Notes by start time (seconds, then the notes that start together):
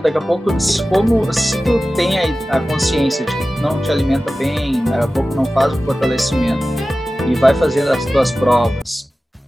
Already playing: G2 F3 G3 B3 D4 F4 G4 B4
0.07 A4
0.20 G3 D4 F4 G4 B4
0.49 A1 G3 A3 C4 E4 G4 A4, kick, impact, shaker
0.65 shaker
0.78 D5, shaker
0.94 G3 C4 E4 A4 C5, cross-stick, shaker
1.07 kick, low conga, shaker
1.23 A4, mid tom, high conga, shaker
1.36 C2 G3 C4 E4 A4 E5, cross-stick, high conga, shaker
1.52 C5 D5, cross-stick, shaker
1.65 D2 D3 F3 C4 D4 F4 A4 C5, kick, shaker
1.81 high conga, shaker
1.94 F3 C4 D4 A4, open hi-hat, high conga, shaker
2.11 A4, shaker
2.24 kick, cross-stick, low conga, shaker
2.40 A4, high conga, shaker
2.53 E2 E3 G3 B3 E4 G4 B4, cross-stick, high conga, low conga, shaker
2.69 A4, mid tom, shaker
2.82 G3 B3 E4 B4, kick, shaker
2.98 shaker
3.11 D5, shaker
3.27 B1 G3 B3 E4 B4, cross-stick, shaker
3.40 D5, kick, low conga, shaker
3.56 A4, mid tom, high conga, shaker
3.69 G1 G3 D4 F4 B4, high conga, shaker
3.86 B4, shaker
3.99 B4, kick, shaker
4.15 high conga, shaker
4.28 G3 D4 F4 B4, cross-stick, open hi-hat, high conga, shaker
4.44 G1, shaker
4.57 kick, cross-stick, low conga, shaker
4.73 A4, high conga, shaker
4.86 G1 G3 D4 F4 G4 B4, high conga, low conga, shaker
5.02 mid tom, shaker
5.15 A1 G3 A3 C4 E4 G4 A4, kick, shaker
5.31 shaker
5.44 D5, shaker
5.60 G3 C4 E4 A4 C5, cross-stick, shaker
5.73 kick, low conga, shaker
5.89 A4, mid tom, high conga, shaker
6.02 C2 G3 C4 E4 A4 E5, cross-stick, high conga, shaker
6.18 C5 D5, cross-stick, shaker
6.31 D2 D3 F3 C4 D4 F4 A4 C5, kick, shaker
6.48 high conga, shaker
6.61 F3 C4 D4 A4, open hi-hat, high conga, shaker
6.77 A4, shaker
6.90 kick, cross-stick, low conga, shaker
7.06 A4, high conga, shaker
7.19 E2 E3 G3 B3 E4 G4 B4, cross-stick, high conga, low conga, shaker
7.35 A4, mid tom, shaker
7.48 G3 B3 E4 B4, kick, shaker
7.64 shaker
7.77 D5, open hi-hat, shaker
7.93 B1 G3 B3 E4 B4, cross-stick, shaker
8.06 D5, kick, low conga, shaker
8.22 A4, mid tom, high conga, shaker
8.35 G1 G3 D4 F4 B4, high conga, shaker
8.52 B4, shaker
8.65 B4, kick, shaker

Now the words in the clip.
Daqui a pouco, como se tu tem a, a, consciência de que não te alimenta bem, daqui a pouco não faz o fortalecimento e vai fazendo as tuas provas,